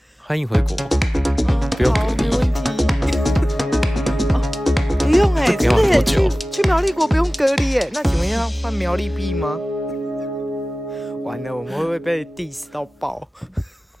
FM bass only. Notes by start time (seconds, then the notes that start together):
0.91 C#2
1.15 C#2
1.25 C#2
1.38 B1
1.85 B1
2.09 G#1
2.19 G#1
2.32 G#1
2.79 C#2
3.02 C#2
3.13 C#2
3.26 B1
3.73 B1
3.96 G#1
4.06 G#1
4.20 G#1
4.66 C#2
4.90 C#2
5.00 C#2
5.13 B1
5.60 B1
5.83 G#1
5.94 G#1
6.07 G#1
8.05 C#2